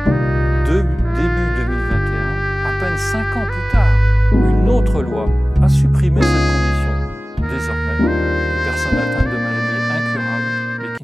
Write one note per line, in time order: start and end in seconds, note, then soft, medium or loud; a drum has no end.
0.00 0.13 D4 medium
0.05 0.94 C2 medium
0.05 3.72 A#2 soft
0.05 3.72 D#3 soft
0.05 3.73 G3 soft
0.05 3.73 F4 soft
0.05 3.73 D5 soft
0.12 0.84 D#4 medium
0.98 1.86 A#1 medium
1.05 1.70 F4 medium
1.68 3.51 G4 medium
1.91 3.69 G1 medium
3.49 4.66 B4 medium
3.74 4.91 G#1 medium
4.31 5.54 F#3 soft
4.31 5.53 G#3 soft
4.36 5.55 B3 soft
4.36 5.57 D#4 soft
4.41 5.58 F#4 medium
4.65 5.37 B4 soft
4.95 5.23 D#2 medium
5.12 5.75 G#4 soft
5.26 5.54 B1 medium
5.56 7.05 C#2 medium
6.16 7.37 G#3 soft
6.16 7.38 B3 soft
6.16 7.38 C#4 soft
6.20 7.39 D#4 soft
6.20 7.39 F4 medium
6.20 7.06 G#4 loud
7.10 muted upright bass stroke soft
7.37 8.87 D#2 medium
7.43 8.09 A#4 medium
7.99 10.98 G3 soft
7.99 8.89 A#3 soft
7.99 8.91 D4 soft
8.03 10.98 D#4 soft
8.03 10.98 F4 medium
8.07 9.28 C5 medium
8.91 9.18 A#2 medium
8.91 10.98 A#3 soft
8.91 10.98 C4 soft
8.91 10.98 D4 soft
9.20 10.98 A#2 medium
9.26 10.18 D5 medium
10.17 10.76 C5 medium
10.79 10.98 A#4 medium